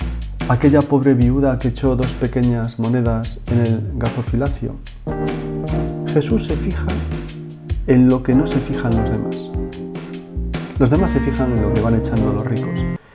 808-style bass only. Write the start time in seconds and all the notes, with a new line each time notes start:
0.00 A#1
0.22 G1
0.62 F2
1.22 G#1
1.85 G#1
2.44 D#1
3.25 D#1
3.47 G#2
3.87 C2
4.47 D#1
5.09 D#1
5.69 A#1
6.49 A#1
6.71 D#2
7.11 G1
7.71 F1
8.33 F1
8.92 C2
10.36 A#1
10.95 C2
11.58 C2
12.17 G1